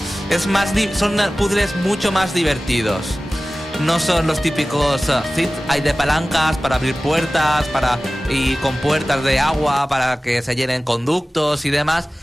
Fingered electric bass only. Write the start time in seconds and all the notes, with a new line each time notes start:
0.09 G1
0.31 G1
0.53 G1
0.74 G1
0.96 F2
1.17 D2
1.39 A#1
1.60 C2
1.82 C2
2.03 G1
2.25 C3
2.46 C2
2.68 E2
2.89 C2
3.10 D2
3.32 D#2
3.54 D#2
3.75 D#2
3.95 D#2
4.17 D#2
4.38 C3
4.60 A#2
4.81 D#2
5.02 D#2
5.24 D#2
5.45 A#1
5.67 D#3
5.88 D#2
6.10 G2
6.31 D#2
6.52 D2
6.74 C2
6.96 C2
7.18 C2
7.39 C2
7.60 C2
7.82 A#2
8.04 G2
8.25 C2
8.46 C2
8.68 C2
8.88 G1
9.10 C3
9.32 C2
9.54 D#2
9.75 C2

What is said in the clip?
Es más son puzzles mucho más divertidos. No son los típicos, sí, hay de palancas para abrir puertas, para y con puertas de agua para que se llenen conductos y demás,